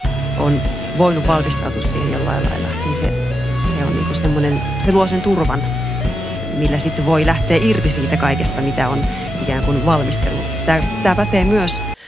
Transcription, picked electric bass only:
X:1
M:4/4
L:1/8
Q:1/4=100
K:C#m
V:1 name="Picked electric bass" clef=bass
C,,,2 F,,,2 C,, C,,, C,,,2 | E,,,2 B,,,2 E,,,2 C,,,2 | F,,,2 B,,,2 F,, F,,, F,,,2 | A,,,2 E,,2 A,,,2 F,,,2 |
A,,,2 C,,2 A,, A,,, A,,,2 |]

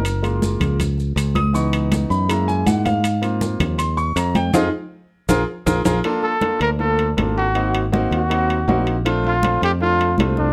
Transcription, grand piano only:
X:1
M:4/4
L:1/8
Q:1/4=160
K:Gb
V:1 name="Grand piano"
B4 z3 e' | d'3 c' b a g f- | f2 z2 =c' d' b =g | [EFA] z3 [FAB] z [FAB] [FAB] |
[K:Bb] [B,DFA] z [B,DFA] z [B,DFA] z [B,DFA] z | [B,CE_G] z [B,CEG] z [B,CEG] z [B,CEG] z | [A,CDF] z [A,CDF] z [A,CDF] z [A,CDF] z |]
V:2 name="Grand piano"
z [A,B,F]3 z4 | [_F,CE]4 [A,B,_F]4 | z [B,=CF]3 z4 | z8 |
[K:Bb] z8 | z8 | z8 |]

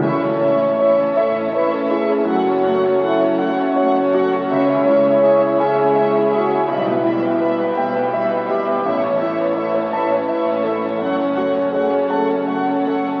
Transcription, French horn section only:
X:1
M:6/8
L:1/16
Q:3/8=55
K:A
V:1 name="French horn section"
c6 A2 B A G2 | F4 E2 F4- F A | c6 G4 F2 | E4 z8 |
c3 B A c B4 A2 | c4 G2 A6 |]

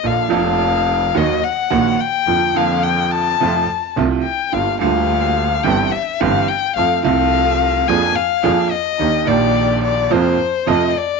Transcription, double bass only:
X:1
M:4/4
L:1/8
Q:1/4=107
K:Bb
V:1 name="Double bass" clef=bass
B,,, F,,,3 E,, z B,,, z | F,, F,,3 F,, z C,, z | G,,, D,,3 G,,, z G,,, z | F,, C,,3 F,, z F,, z |
E,, B,,,3 F,, z F,, z |]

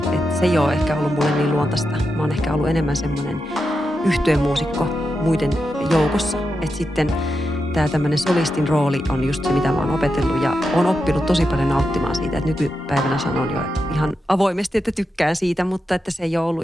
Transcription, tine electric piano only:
X:1
M:6/8
L:1/8
Q:3/8=51
K:Bbm
V:1 name="Tine electric piano"
[G,=A,CEF]2 z [G,A,CEG]2 z | [A,B,CDF]2 z [A,B,CDE]2 z | [F,A,_CEF]2 z [A,B,C=DF]2 z | [G,B,DEF]2 z [G,B,DEGA]2 z |
[G,B,D_F=GA]2 z [_F,_G,B,DA]2 z | [F,B,CEG=G]2 z [F,B,CEG]2 z |]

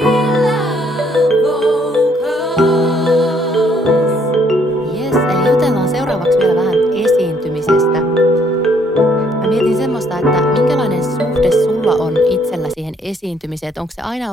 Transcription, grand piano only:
X:1
M:4/4
L:1/8
Q:1/4=94
K:Bm
V:1 name="Grand piano"
[D,A,FB]8 | [E,B,GB]4 [D,A,EA]4 | [D,B,FA]8 | [E,B,GB]4 [D,A,EA]4 |
[D,B,FA]8 |]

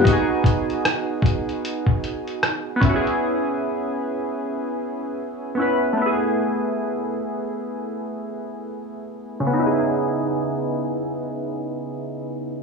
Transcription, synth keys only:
X:1
M:4/4
L:1/8
Q:"Swing 16ths" 1/4=76
K:C#m
V:1 name="Synth keys"
[B,DFG]6- [B,DFG] [B,CEFG]- | [B,CEFG]6 [B,CEB] [A,B,EG]- | [A,B,EG]6- [A,B,EG] z | [C,B,DEG]8 |]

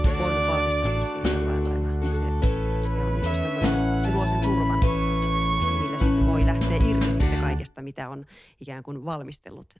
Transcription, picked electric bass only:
X:1
M:6/8
L:1/16
Q:3/8=50
K:D
V:1 name="Picked electric bass" clef=bass
D,,4 A,,, z D,,6 | A,,,4 E,, z A,,,6 | A,,,4 E,, z A,,,6 | D,,2 z8 z2 |]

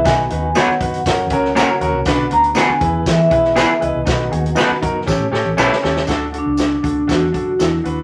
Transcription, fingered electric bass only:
X:1
M:4/4
L:1/16
Q:1/4=120
K:B
V:1 name="Fingered electric bass" clef=bass
B,,,2 D,,2 z2 F,,2 F,,2 C,,3 z D,, ^B,,, | B,,,2 =D,,2 z2 E,,2 E,2 B,,,3 z C,, ^B,,, | B,,,2 D,,2 z2 F,,2 =A,,, =A,, A,, A,,, B,,, z D,,2 | [K:Dlyd] D,,3 C,,3 D,,2 E,,2 F,,2 E,,2 ^D,,2 |]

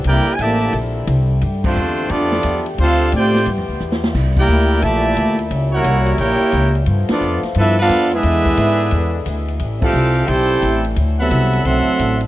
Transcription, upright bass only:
X:1
M:4/4
L:1/8
Q:"Swing" 1/4=176
K:G
V:1 name="Upright bass" clef=bass
C,, z A,,,2 _B,,,2 C,,2 | G,,2 E,,2 =F,,2 E,,2 | D,,2 A,,2 (3G,, =F,, D,, E,,2 | C,,2 D,,2 _B,,,2 D,,2 |
^C,,2 =C,,2 ^A,,, z ^C,,2 | G,, z =F,, z G,,2 F,,2 | E,,2 ^G,,2 E,,2 D,,2 | A,,,2 C,,2 B,,,2 A,,,2 |
D,,2 C,,2 B,,, z A,,,2 |]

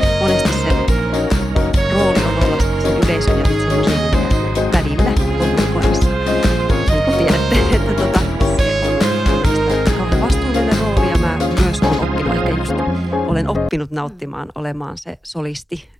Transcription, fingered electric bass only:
X:1
M:4/4
L:1/8
Q:"Swing" 1/4=140
K:Db
V:1 name="Fingered electric bass" clef=bass
G,,,2 D,,2 B,,,2 C,, F,,, | G,,,2 A,,,2 G,,,2 A,,, =G,,, | A,,,2 E,,2 A,,,2 C,, C,, | D,,2 A,,,2 C,,2 B,,, A,,, |
G,,,2 D,,2 =G,,,2 =E,,, G,,, | A,,,2 A,,2 A,,,2 B,,, C,, | D,,2 A,,,2 E,,2 D,, C,, | D,, B,,, C,, E,, F,,2 D,, F,,, |]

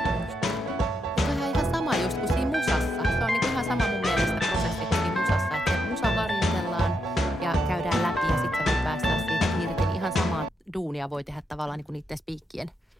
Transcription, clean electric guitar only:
X:1
M:4/4
L:1/8
Q:"Swing" 1/4=160
K:A
V:1 name="Clean electric guitar"
a4- a z3 | z4 z =g3 | =g =c'3 g e g a | z2 A =c2 e =g2 |
a a2 z4 z | z2 A =c2 e a2 | a a2 z4 z |]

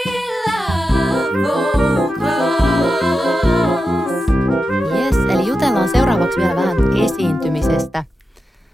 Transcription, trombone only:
X:1
M:2/4
L:1/8
Q:"Swing 16ths" 1/4=142
K:none
V:1 name="Trombone"
z4 | z C z C | z C z C | z _D z D |
z _D z D | z C z C | z C z C | z _D z D |
z C z C | C z3 |]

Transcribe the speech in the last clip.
love vocals. Yes, eli jutellaan seuraavaksi vielä vähän esiintymisestä.